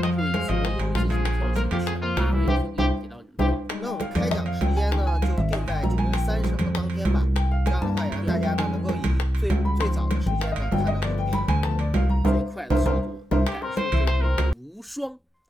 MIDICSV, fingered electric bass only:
0, 0, Header, 1, 2, 480
1, 0, Start_track
1, 0, Key_signature, -4, "minor"
1, 0, Tempo, 305344
1, 55, Time_signature, 4, 2, 24, 8
1, 22841, End_track
2, 0, Start_track
2, 0, Title_t, "Fingered electric bass"
2, 0, Program_c, 0, 33
2, 0, Note_on_c, 0, 41, 86
2, 687, Note_off_c, 0, 41, 0
2, 776, Note_on_c, 0, 32, 87
2, 1222, Note_off_c, 0, 32, 0
2, 1247, Note_on_c, 0, 32, 69
2, 1474, Note_off_c, 0, 32, 0
2, 1495, Note_on_c, 0, 34, 86
2, 2607, Note_off_c, 0, 34, 0
2, 2695, Note_on_c, 0, 41, 88
2, 3364, Note_off_c, 0, 41, 0
2, 3408, Note_on_c, 0, 36, 90
2, 3857, Note_off_c, 0, 36, 0
2, 3888, Note_on_c, 0, 36, 89
2, 4069, Note_off_c, 0, 36, 0
2, 4371, Note_on_c, 0, 36, 84
2, 4551, Note_off_c, 0, 36, 0
2, 5330, Note_on_c, 0, 36, 87
2, 5510, Note_off_c, 0, 36, 0
2, 6529, Note_on_c, 0, 41, 90
2, 7201, Note_off_c, 0, 41, 0
2, 7250, Note_on_c, 0, 37, 87
2, 8365, Note_off_c, 0, 37, 0
2, 8453, Note_on_c, 0, 32, 88
2, 8900, Note_off_c, 0, 32, 0
2, 8933, Note_on_c, 0, 32, 68
2, 9157, Note_off_c, 0, 32, 0
2, 9169, Note_on_c, 0, 34, 90
2, 10285, Note_off_c, 0, 34, 0
2, 10372, Note_on_c, 0, 41, 93
2, 11043, Note_off_c, 0, 41, 0
2, 11085, Note_on_c, 0, 36, 88
2, 12203, Note_off_c, 0, 36, 0
2, 12290, Note_on_c, 0, 43, 87
2, 12739, Note_off_c, 0, 43, 0
2, 12767, Note_on_c, 0, 43, 69
2, 12994, Note_off_c, 0, 43, 0
2, 13010, Note_on_c, 0, 41, 88
2, 14126, Note_off_c, 0, 41, 0
2, 14215, Note_on_c, 0, 36, 86
2, 14885, Note_off_c, 0, 36, 0
2, 14928, Note_on_c, 0, 37, 90
2, 16045, Note_off_c, 0, 37, 0
2, 16129, Note_on_c, 0, 32, 88
2, 16578, Note_off_c, 0, 32, 0
2, 16610, Note_on_c, 0, 32, 70
2, 16836, Note_off_c, 0, 32, 0
2, 16851, Note_on_c, 0, 31, 97
2, 17966, Note_off_c, 0, 31, 0
2, 18047, Note_on_c, 0, 38, 96
2, 18720, Note_off_c, 0, 38, 0
2, 18772, Note_on_c, 0, 36, 92
2, 19219, Note_off_c, 0, 36, 0
2, 19249, Note_on_c, 0, 36, 101
2, 19430, Note_off_c, 0, 36, 0
2, 19970, Note_on_c, 0, 36, 103
2, 20151, Note_off_c, 0, 36, 0
2, 20212, Note_on_c, 0, 36, 99
2, 20391, Note_off_c, 0, 36, 0
2, 20932, Note_on_c, 0, 36, 105
2, 21112, Note_off_c, 0, 36, 0
2, 21886, Note_on_c, 0, 36, 87
2, 22559, Note_off_c, 0, 36, 0
2, 22611, Note_on_c, 0, 37, 91
2, 22841, Note_off_c, 0, 37, 0
2, 22841, End_track
0, 0, End_of_file